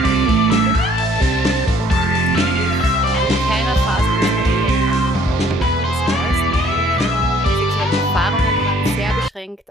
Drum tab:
HH |o-o-o-o-o-o-o-o-|o-o-o-o-o-o-o-o-|o-o-o-o-o-o-----|o---o---o---o---|
SD |----o-----o-o---|----o-----o-o---|----o-----o---o-|----o-------o---|
T1 |----------------|----------------|------------o---|----------------|
FT |----------------|----------------|---------------o|----------------|
BD |o-o---o---o---o-|o-------o-------|o-o---o-o----o--|o-----o-o-----o-|

HH |o---o---o---o---|
SD |----o-------o---|
T1 |----------------|
FT |----------------|
BD |o-----o-o-----o-|